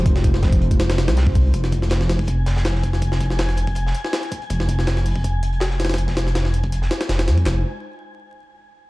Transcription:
<<
  \new Staff \with { instrumentName = "Synth texture" } { \time 4/4 \key f \minor \tempo 4 = 162 r1 | <aes'' aes'''>1~ | <aes'' aes'''>1~ | <aes'' aes'''>1~ |
<aes'' aes'''>1 | r1 | }
  \new Staff \with { instrumentName = "Analog synth pad" } { \time 4/4 \key f \minor <aes ees' f' c''>4. <aes ees' f' c''>4.~ <aes ees' f' c''>16 <aes ees' f' c''>16 <aes ees' f' c''>8 | r1 | r1 | r1 |
r1 | <aes ees' f' c''>8 r2. r8 | }
  \new Staff \with { instrumentName = "Detuned saw bass" } { \clef bass \time 4/4 \key f \minor f,,4.~ f,,16 f,,4 c,4~ c,16 | f,,4.~ f,,16 f,,8. f,,4. | f,,4.~ f,,16 f,,8. r4. | f,,4.~ f,,16 f,,8. f,,4. |
f,,4.~ f,,16 f,,8. r8 f,,8 f,8 | f,,8 r2. r8 | }
  \new DrumStaff \with { instrumentName = "Drums" } \drummode { \time 4/4 <hh bd>16 sn16 <hh bd>16 sn16 <hh bd sn>16 <hh bd>16 hh16 <hh bd>16 <hh sn>16 <hh sn>16 <hh sn>16 <hh sn>16 <hh sn>16 bd16 <hh hho bd>8 | <hh bd>16 sn16 <hh bd>16 sn16 <hh sn>16 sn16 <hh hho sn>16 bd16 <hh bd>8 <hh sn>16 <hh sn>16 <hh sn>16 sn16 <hh bd>16 <hh sn>16 | <hh bd>16 sn16 <hh bd>16 sn16 <hh sn>16 sn16 hh16 <hh bd>16 hh16 sn16 hh16 sn16 <hh sn>16 hh16 <hh bd>16 hh16 | <hh bd>16 sn16 <hh bd>16 sn16 <hh sn>16 sn16 <hh hho>16 bd16 <hh bd>8 hh16 hh16 <hh sn>16 sn16 <hh sn>32 <hh sn>32 <hh sn>32 <hh sn>32 |
hh16 <bd sn>16 <hh sn>16 sn16 <hh sn>16 sn16 hh16 <hh bd>16 hh16 sn16 <hh sn>16 <hh sn>16 <hh sn>16 <hh sn>16 <hh sn>16 <hh bd>16 | <hc sn>4 r4 r4 r4 | }
>>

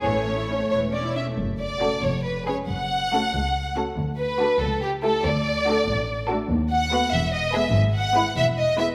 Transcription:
<<
  \new Staff \with { instrumentName = "Violin section" } { \time 6/8 \key a \major \tempo 4. = 95 cis''2~ cis''8 r8 | \key fis \minor r8 d''4 cis''8 b'8 cis''8 | fis''2~ fis''8 r8 | r8 b'4 a'8 g'8 a'8 |
d''2~ d''8 r8 | \key e \major r8 fis''4 e''8 dis''8 e''8 | r8 fis''4 e''8 dis''8 e''8 | }
  \new Staff \with { instrumentName = "Violin section" } { \time 6/8 \key a \major cis''4. cis''8 d''8 e''8 | \key fis \minor r4 <fis' a'>8 r4 <gis' b'>8 | r4 <fis' a'>8 r4 <fis' a'>8 | r4 <fis' a'>8 r4 <g' a'>8 |
r4 <fis' a'>8 r4 <fis' a'>8 | \key e \major r4 <fis' b'>8 r4 <gis' b'>8 | r4 <e' b'>8 r4 <e' b'>8 | }
  \new Staff \with { instrumentName = "Viola section" } { \time 6/8 \key a \major << { e16 a16 cis'16 e'16 cis'16 a16 e16 a16 cis'16 e'16 cis'16 a16 | \key fis \minor r4 cis'8 r4 cis'8 | r4 cis'8 r4 cis'8 | r4 d'8 r4 e'8 |
r4 d'8 r4 d'8 | \key e \major r4 b8 r4 b8 | r4 b8 r4 b8 | } \\ { a2~ a8 r8 | r4 a8 r4 gis8 | r4 a8 r4 a8 | r4 a8 r4 a8 |
r4 a8 r4 a8 | r4 a8 r4 gis8 | r4 gis8 r4 gis8 | } >> }
  \new Staff \with { instrumentName = "Cello section" } { \clef bass \time 6/8 \key a \major a4. r4. | \key fis \minor fis,4. eis,4. | fis,4. cis,4. | d,4. cis,4. |
d,4. a,4. | \key e \major dis,4. e,4. | gis,4. e,4. | }
  \new Staff \with { instrumentName = "Double bass section" } { \clef bass \time 6/8 \key a \major a,,4. e,,4. | \key fis \minor fis,,4. eis,,4. | fis,,4. cis,4. | d,4. cis,4. |
d,4. a,,4. | \key e \major dis,4. e,,4. | gis,,4. e,,4. | }
>>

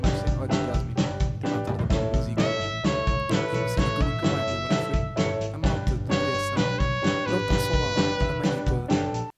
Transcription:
<<
  \new Staff \with { instrumentName = "Trumpet" } { \time 4/4 \key g \lydian \tempo 4 = 129 r1 | r4 e''4 cis''4 b'4 | cis''8 e''2. r8 | r4 cis''4 b'8 cis''4 b'8~ |
b'2. r4 | }
  \new Staff \with { instrumentName = "Grand piano" } { \time 4/4 \key g \lydian <g' b' d''>8 r8 <g' b' e''>8 r8 <g' b' d''>8 r8 <g' b' d''>8 r8 | <e' a' cis''>8 r8 <e' a' cis''>8 r8 <e' a' cis''>8 r8 <e' a' b'>8 r8 | <e' a' b'>8 r8 <e' a' cis''>8 r8 <e' a' e''>8 r8 <e' a' cis''>8 r8 | <d' g' b'>8 r8 <d' g' cis''>8 r8 <d' g' b'>8 r8 <d' g' b'>8 r8 |
<d' g' b'>8 r8 <d' g' b'>8 e''8 <d' g' b' d''>8 fis''8 <d' g' a' g''>8 a''8 | }
  \new Staff \with { instrumentName = "Grand piano" } { \clef bass \time 4/4 \key g \lydian g,4. r2 r8 | a,4. r2 r8 | a,4. r2 r8 | g,4. r2 r8 |
g,4. r2 r8 | }
  \new Staff \with { instrumentName = "Clean electric guitar" } { \time 4/4 \key g \lydian r4 <d' g' b'>8 r4. <d' g' b'>8 r8 | r4 <e' a' cis''>8 r4. <e' a' cis''>8 <e' a' cis''>8 | r4 <e' a' cis''>8 r4. <e' a' cis''>8 r8 | r4 <d' g' b'>8 r4. <d' g' b'>8 <d' g' b'>8 |
r4 <d' g' b'>8 r4. <d' g' b'>8 r8 | }
  \new Staff \with { instrumentName = "Fingered electric bass" } { \clef bass \time 4/4 \key g \lydian g,,8 r16 g,,16 fis,,8 e,,8 e,,16 fis,,16 r16 g,,16 r16 a,,16 b,,16 bes,,16 | a,,8 r16 a,,8 r16 g,,16 a,,16 cis,8 cis,8 a,,16 r16 b,,16 bes,,16 | a,,8 r16 a,,16 g,,8 fis,,8 r8 fis,,8 g,,8 gis,,8 | g,,8 r16 g,,16 fis,,8 g,,8 b,,8 b,,8 g,,16 r16 a,,16 gis,,16 |
g,,8 r16 g,,16 fis,,8 e,,8 r8 e,,8 fis,,8 bes,,16 r16 | }
  \new DrumStaff \with { instrumentName = "Drums" } \drummode { \time 4/4 <hh bd sn>8 <hh bd>8 <hh sn>8 <hh bd>8 <hh sn>8 <hh bd>8 sn8 toml16 tomfh16 | <hh bd sn>8 <hh bd>8 <hh sn>8 hh8 <hh sn>8 <hh bd>8 <hh sn>8 hh8 | <hh bd sn>8 <hh bd>8 <hh sn>8 hh8 <hh sn>8 <hh bd>8 <hh sn>8 hh8 | <hh bd sn>8 <hh bd>8 <hh sn>8 hh8 <hh sn>8 <hh bd>8 <hh sn>8 hh8 |
<hh bd sn>8 <hh bd>8 <hh sn>8 <hh bd>8 <hh sn>8 <hh bd>8 <hh sn>8 hh8 | }
>>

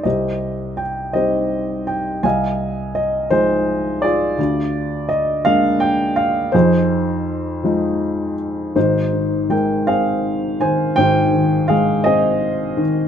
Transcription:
<<
  \new Staff \with { instrumentName = "Upright piano" } { \time 6/8 \key f \dorian \tempo 4. = 55 << { ees''4 g''8 ees''4 g''8 | aes''4 ees''8 c''4 d''8~ | d''4 ees''8 f''8 g''8 f''8 | c''2~ c''8 r8 |
\key f \minor c''4 g''8 f''4 aes''8 | g''4 f''8 ees''4 r8 | } \\ { <g' c''>4. <g' c''>4. | <ees'' f''>4. aes'4 <f' aes'>8~ | <f' aes'>4 r2 | <ees' aes'>2~ <ees' aes'>8 r8 |
ees'4 bes'8 aes'4 c''8 | c''4 aes'8 aes'4 r8 | } >> }
  \new Staff \with { instrumentName = "Upright piano" } { \clef bass \time 6/8 \key f \dorian c,4. <g c' ees'>4. | c,4. <f aes ees'>4. | d,4. <aes bes d'>4. | f,4. <f aes ees'>4. |
\key f \minor <aes,, aes,>8 ees8 aes8 c'4 ees8 | <aes,, aes,>8 ees8 aes8 c'4 ees8 | }
>>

